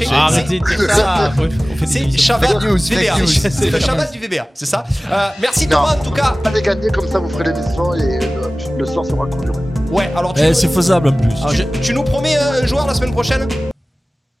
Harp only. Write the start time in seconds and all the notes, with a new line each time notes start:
Already playing: A4
5.57 F4
5.79 G4
6.12 A4
6.34 A#4
6.45 C5
6.67 C5
6.88 A4
7.11 A#4
7.34 F4
7.55 G4
7.88 A4
8.10 A#4
8.22 C5
8.43 C5
8.65 A4
9.10 F4
9.31 G4
9.65 A4
9.87 A#4
9.98 C5
10.20 C5
10.42 A4
10.64 A#4
10.86 F4
11.08 G4
11.42 A4
11.63 A#4
11.74 C5
11.97 C5
12.19 A4
12.63 F4
12.84 G4
13.18 A4
13.40 A#4
13.50 C5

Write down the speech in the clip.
prochain. Ah, C'est- arrêtez de dire ça. C'est. Shabbat news, VBA. C'est le Shabbat du VBA, c'est ça. Euh, merci Non, Thomas en tout cas. Allez gagner comme ça, vous ferez l'émission et le, le sort sera conjuré. Ouais, alors tu, Eh, nous, c'est faisable en plus. Alors, tu, j'ai- tu nous promets un joueur la semaine prochaine?